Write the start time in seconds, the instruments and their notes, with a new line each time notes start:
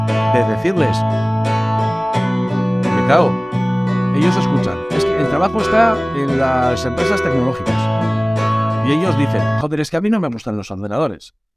Already playing: fingered electric bass A1
0.07 steel-string acoustic guitar A2 E3 A3 C#4 E4 A4
0.41 steel-string acoustic guitar A3 C#4 E4 A4
0.76 fingered electric bass A1, steel-string acoustic guitar A3 C#4 E4 A4
1.10 steel-string acoustic guitar A3 C#4 E4 A4
1.45 steel-string acoustic guitar A2 E3 A3 C#4 E4 A4
1.79 steel-string acoustic guitar A3 C#4 E4 A4
2.13 fingered electric bass B1, steel-string acoustic guitar B2 F#3 B3 D4 F#4 B4
2.48 fingered electric bass B1, steel-string acoustic guitar B3 D4 F#4 B4
2.83 steel-string acoustic guitar B2 F#3 B3 D4 F#4 B4
3.17 steel-string acoustic guitar B3 D4 F#4 B4
3.52 fingered electric bass B1, steel-string acoustic guitar B3 D4 F#4 B4
3.87 steel-string acoustic guitar B3 D4 F#4 B4
4.21 steel-string acoustic guitar B2 F#3 B3 D4 F#4 B4
4.56 steel-string acoustic guitar B3 D4 F#4 B4
4.90 fingered electric bass E2, steel-string acoustic guitar E3 G3 E4 F#4 B4
5.24 fingered electric bass E2, steel-string acoustic guitar E4 F#4 B4
5.59 steel-string acoustic guitar E3 G3 E4 F#4 B4
5.94 steel-string acoustic guitar E4 F#4 B4
6.28 fingered electric bass E2, steel-string acoustic guitar G3 E4 F#4 B4
6.62 steel-string acoustic guitar E4 F#4 B4
6.97 steel-string acoustic guitar E3 G3 E4 F#4 B4
7.31 steel-string acoustic guitar E4 F#4 B4
7.66 fingered electric bass A1, steel-string acoustic guitar A2 E3 A3 C#4 E4 C#5
8.01 fingered electric bass A1, steel-string acoustic guitar A3 C#4 E4 C#5
8.36 steel-string acoustic guitar A2 E3 A3 C#4 E4 C#5
8.70 steel-string acoustic guitar A3 C#4 E4 C#5
9.04 fingered electric bass A1, steel-string acoustic guitar A3 C#4 E4 C#5
9.39 steel-string acoustic guitar A3 C#4 E4 C#5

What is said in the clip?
de decirles, porque claro, ellos escuchan, es que el trabajo está en las empresas tecnológicas. Y ellos dicen, joder, es que a mí no me gustan los ordenadores